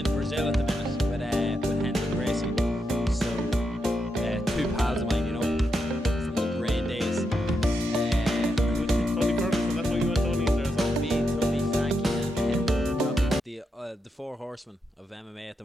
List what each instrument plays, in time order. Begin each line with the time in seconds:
Already playing: fm electric piano A#3 D4 G4 D5
0.05 slap bass G1, fm electric piano G2 A#3 D4 G4 D5, clean electric guitar G3, kick, closed hi-hat
0.23 muted clean electric guitar stroke
0.37 slap bass G1, fm electric piano A#3 D4 G4 F5, clean electric guitar A#3, closed hi-hat
0.54 kick
0.68 slap bass G1, fm electric piano A#3 D4 G4 D5, muted clean electric guitar stroke, snare, closed hi-hat
0.85 clean electric guitar C4
0.99 slap bass G1, fm electric piano A#3 D4 G4 D5, clean electric guitar A#3, kick, closed hi-hat
1.31 slap bass G1, fm electric piano A#3 D4 G4 D5, muted clean electric guitar stroke, closed hi-hat
1.63 slap bass G1, clean electric guitar G3, fm electric piano A#3 D4 G4 D5, closed hi-hat
1.81 clean electric guitar G3
1.94 slap bass G1, fm electric piano A#3 D4 G4 A4, snare, closed hi-hat
2.12 clean electric guitar F3
2.26 slap bass A1, fm electric piano A#3 D4 G4 D5, muted clean electric guitar stroke, closed hi-hat
2.44 clean electric guitar G3
2.57 slap bass A#1, fm electric piano A#2 A#3 F4 G#4 D5, clean electric guitar A#3, kick, closed hi-hat
2.76 muted clean electric guitar stroke
2.89 slap bass A#1, fm electric piano A#3 F4 G#4 D5, clean electric guitar C4, closed hi-hat
3.07 kick
3.20 slap bass A#1, fm electric piano A#3 F4 G#4 D5, muted clean electric guitar stroke, snare, closed hi-hat
3.38 clean electric guitar D4
3.51 slap bass A#1, fm electric piano A#3 F4 G#4 D5, clean electric guitar A#3, kick, closed hi-hat
3.84 slap bass A#1, fm electric piano A#3 F4 G#4 C5, muted clean electric guitar stroke, closed hi-hat
4.15 slap bass A#1, clean electric guitar G#3, fm electric piano A#3 F4 G#4 D5, closed hi-hat
4.33 clean electric guitar G#3
4.47 slap bass A#1, fm electric piano A#3 F4 G#4 D5, snare, closed hi-hat
4.65 clean electric guitar G3
4.78 slap bass D2, fm electric piano A#3 F4 G#4 F5, muted clean electric guitar stroke, kick, closed hi-hat
4.96 clean electric guitar G#3
5.10 slap bass D#2, fm electric piano D#3 A#3 D#4 G4 D5, clean electric guitar D#4, kick, closed hi-hat
5.28 muted clean electric guitar stroke
5.41 slap bass D#2, clean electric guitar A#3, fm electric piano A#3 D#4 G4 D5, closed hi-hat
5.59 kick
5.73 slap bass D#2, fm electric piano A#3 D#4 G4 D5, muted clean electric guitar stroke, snare, closed hi-hat
5.91 clean electric guitar C4
6.05 slap bass D#2, fm electric piano A#3 D#4 G4 D5, clean electric guitar A#3, kick, closed hi-hat
6.36 slap bass F2, fm electric piano A3 D#4 F4 C5, muted clean electric guitar stroke, closed hi-hat
6.68 slap bass F2, fm electric piano A3 D#4 F4 C5, clean electric guitar A3, kick, closed hi-hat
6.86 clean electric guitar A3
7.00 slap bass F2, fm electric piano A3 D#4 F4 C5, snare
7.17 clean electric guitar G3
7.31 slap bass A1, fm electric piano A3 D#4 F4 C5, muted clean electric guitar stroke, mid tom
7.49 clean electric guitar F3, floor tom
7.63 slap bass A#1, fm electric piano A#2 A#3 D4 F4 D5, clean electric guitar A#3, kick, crash
7.80 closed hi-hat
7.95 fm electric piano A#3 D4 F4 D5, clean electric guitar D4, closed hi-hat
8.12 slap bass A#1, muted clean electric guitar stroke, kick, closed hi-hat
8.26 slap bass A#1, fm electric piano A#3 D4 F4 D5, muted clean electric guitar stroke, snare
8.44 clean electric guitar D4, closed hi-hat
8.57 slap bass A1, fm electric piano A#3 D4 F4 D5, clean electric guitar A#3, kick, closed hi-hat
8.75 closed hi-hat
8.89 slap bass A#1, fm electric piano A#3 D4 F4 D5, clean electric guitar A#3, kick, closed hi-hat
9.07 closed hi-hat
9.21 slap bass A#1, fm electric piano A#3 D4 F4 D5, muted clean electric guitar stroke, closed hi-hat
9.38 clean electric guitar G3, closed hi-hat
9.52 slap bass A#1, clean electric guitar F3, fm electric piano A#3 D4 F4 D5, snare
9.70 closed hi-hat
9.83 slap bass F1, fm electric piano A#3 D4 F4 D5, muted clean electric guitar stroke, closed hi-hat
10.01 clean electric guitar F3, closed hi-hat
10.16 slap bass G1, fm electric piano G2 A#3 F4 G4 D5, clean electric guitar A#3, kick, closed hi-hat
10.33 closed hi-hat
10.46 fm electric piano A#3 F4 G4 D5, clean electric guitar D4, kick, closed hi-hat
10.64 slap bass G1, muted clean electric guitar stroke, closed hi-hat
10.78 slap bass G1, fm electric piano A#3 F4 G4 A#4, muted clean electric guitar stroke, snare, tambourine
10.96 clean electric guitar D4, closed hi-hat
11.10 slap bass F1, fm electric piano A#3 F4 G4 D5, clean electric guitar A#3, closed hi-hat
11.28 closed hi-hat
11.42 slap bass G1, fm electric piano A#3 F4 G4 D5, clean electric guitar A#3, closed hi-hat
11.59 closed hi-hat
11.73 slap bass G1, fm electric piano A#3 F4 G4 D5, muted clean electric guitar stroke, closed hi-hat
11.91 clean electric guitar G3, closed hi-hat
12.05 slap bass G1, clean electric guitar F3, fm electric piano A#3 F4 G4 A#4, snare, tambourine
12.22 closed hi-hat
12.36 slap bass C2, fm electric piano A#3 F4 G4 D5, muted clean electric guitar stroke, closed hi-hat
12.54 clean electric guitar F3, closed hi-hat
12.68 slap bass D2, ambient pad C3 F#3 A3 D4 F#4, fm electric piano D3 C4 F#4 A4 D5, clean electric guitar A3, kick, closed hi-hat
12.85 closed hi-hat
12.99 fm electric piano C4 F#4 A4 C5, clean electric guitar D4, closed hi-hat
13.17 slap bass D2, muted clean electric guitar stroke, kick, closed hi-hat
13.31 slap bass D2, fm electric piano C4 F#4 A4 D5, muted clean electric guitar stroke, snare, tambourine